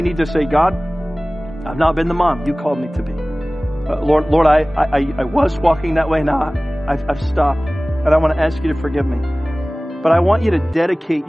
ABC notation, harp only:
X:1
M:4/4
L:1/8
Q:1/4=134
K:Ddor
V:1 name="Harp"
z e d3 e3 | z f d2 c2 B A | z e d3 e3 | z f e3 d3 |
z e d3 e3 | z f d2 c2 B A |]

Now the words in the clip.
need to say, God, I've not been the mom you called me to be. Uh, Lord, Lord, I, I, I was walking that way. Now I've, I've stopped, and I want to ask you to forgive me. But I want you to dedicate